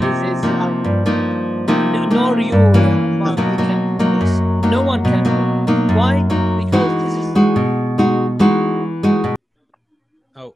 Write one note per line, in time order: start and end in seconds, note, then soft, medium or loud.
0.00 0.83 C3 medium
0.00 0.40 F3 medium
0.00 0.41 A#3 medium
0.00 0.41 D#4 medium
0.43 1.03 F3 medium
0.43 1.03 A#3 medium
0.43 1.03 D#4 medium
0.84 1.67 G2 medium
1.06 1.66 F3 medium
1.06 1.66 A#3 medium
1.06 1.66 D#4 medium
1.68 2.50 C3 medium
1.68 2.07 F3 medium
1.68 2.07 A#3 medium
1.68 2.08 D#4 medium
2.10 2.53 F3 medium
2.10 2.53 A#3 medium
2.10 2.53 D#4 medium
2.52 2.92 G2 medium
2.74 3.34 E3 medium
2.74 3.34 A#3 medium
2.74 3.34 C#4 medium
3.37 4.19 B2 medium
3.37 3.55 F#3 medium
3.37 3.55 A#3 medium
3.37 3.55 D#4 medium
3.58 3.97 F#3 medium
3.58 3.97 A#3 medium
3.58 3.97 D#4 medium
3.99 4.59 F#3 medium
3.99 4.59 A#3 medium
3.99 4.60 D#4 medium
4.21 5.03 F#2 medium
4.63 5.22 F#3 medium
4.63 5.23 A#3 medium
4.63 5.23 D#4 medium
5.05 5.87 B2 medium
5.25 5.64 F#3 medium
5.25 5.64 A#3 medium
5.25 5.64 D#4 medium
5.67 6.27 F#3 medium
5.67 6.27 A#3 medium
5.67 6.27 D#4 medium
5.89 6.71 F#2 medium
6.30 6.58 F#3 medium
6.30 6.59 A#3 medium
6.30 6.59 D#4 medium
6.72 7.54 E3 medium
6.72 7.32 G#3 medium
6.72 7.32 D#4 medium
6.72 7.33 F#4 medium
7.35 7.95 G#3 medium
7.35 7.95 D#4 medium
7.35 7.95 F#4 medium
7.56 8.38 B2 medium
7.98 8.25 G#3 medium
7.98 8.26 D#4 medium
7.98 8.26 F#4 medium
8.39 9.22 E3 medium
8.39 8.82 G#3 medium
8.39 8.82 D#4 medium
8.39 8.82 F#4 medium
9.03 9.36 G#3 medium
9.03 9.36 D#4 medium
9.03 9.36 F#4 medium
9.24 9.36 B2 medium